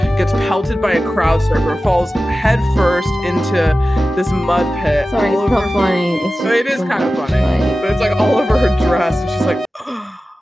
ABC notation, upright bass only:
X:1
M:2/4
L:1/16
Q:1/4=99
K:none
V:1 name="Upright bass" clef=bass
G,,,4 D,,4 | G,,,4 _B,,, ^F,, D,, C,, | C,,4 G,,4 | C,,4 A,,,4 |
G,,,4 D,,4 | z8 | C,,4 G,,4 | C,,4 G,,4 |]